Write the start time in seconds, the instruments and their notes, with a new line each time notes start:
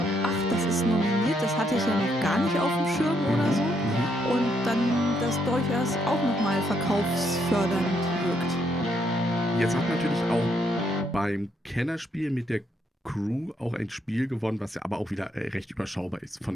Already playing: lead electric guitar A#4
0.02 distorted electric guitar G2 G3
0.51 distorted electric guitar F2 F3
1.01 distorted electric guitar A#2 A#3
1.25 distorted electric guitar D#3 D#4
1.74 distorted electric guitar G2 G3
1.99 distorted electric guitar C3 C4
2.22 distorted electric guitar G2 G3
2.46 distorted electric guitar F3 F4
2.94 distorted electric guitar G2 D3 G3
3.45 lead electric guitar D5 F5
3.71 lead electric guitar D5 F5
3.92 distorted electric guitar C3 G3 C4
3.96 lead electric guitar G5 A#5
4.19 lead electric guitar G5 A#5
4.43 lead electric guitar E5 C6
4.67 lead electric guitar E5 C6
4.90 distorted electric guitar G2 D3 G3, lead electric guitar D6
5.88 distorted electric guitar G2 D3 G3
6.38 lead electric guitar C6
6.51 lead electric guitar A#5
6.64 lead electric guitar G5
6.75 lead electric guitar F5
6.85 distorted electric guitar F2 C3 F3, lead electric guitar G5
7.00 lead electric guitar F5
7.12 lead electric guitar D5
7.25 lead electric guitar C5
7.35 lead electric guitar D5
7.48 lead electric guitar C5
7.61 lead electric guitar G4
7.73 lead electric guitar F4
7.84 distorted electric guitar F2 C3 F3, lead electric guitar G4
8.11 lead electric guitar F4
8.81 distorted electric guitar A#2 F3 A#3
9.79 distorted electric guitar A#2 F3 A#3
10.78 distorted electric guitar G2 D3 G3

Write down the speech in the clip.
ach, das ist nominiert, das hatte ich ja noch gar nicht auf dem Schirm oder Mhm, so. mhm. Und dann das durchaus auch noch mal verkaufsfördernd wirkt. Jetzt hat natürlich auch beim Kennerspiel mit der Crew auch ein Spiel gewonnen, was ja aber auch wieder äh, recht überschaubar ist, von